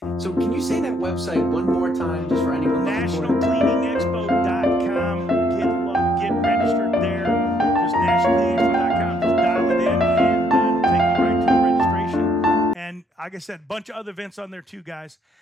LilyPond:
\new Staff \with { instrumentName = "Grand piano" } { \time 3/4 \key f \major \tempo 4 = 183 << { r2. | r2. | r2. | r4. e''8 d''4 |
c''4 f''4 d''4 | c''4 e''4 f''4 | g''4. f''8 e''4 | d''4 f''8 r8 g''8 a''8 |
bes''8 f''8 des''4 f''8 g''8 | f''4 e''8 f''8 des''8 c''8 | d''8 e''8 f''4 a''4 | g''8 f''8 f''4 g''4 |
\key d \minor a''2 a''4 | } \\ { f,4 <c' f' a'>4 <c' f' a'>4 | f,4 <c' f' a'>4 <c' f' a'>4 | f,4 <c' e' bes'>4 <c' e' bes'>4 | f,4 <c' e' bes'>4 <c' e' bes'>4 |
f,4 <c' f' a'>4 <c' f' a'>4 | f,4 <c' f' a'>4 <c' f' a'>4 | f,4 <bes d' bes'>4 <bes d' bes'>4 | f,4 <bes d' bes'>4 <bes d' bes'>4 |
f,4 <bes des' f'>4 <bes des' f'>4 | f,4 <bes des' f'>4 <bes des' f'>4 | f,4 <a c' f'>4 <a c' f'>4 | f,4 <a c' f'>4 <a c' f'>4 |
f,4 <a d' f'>4 <a d' f'>4 | } >> }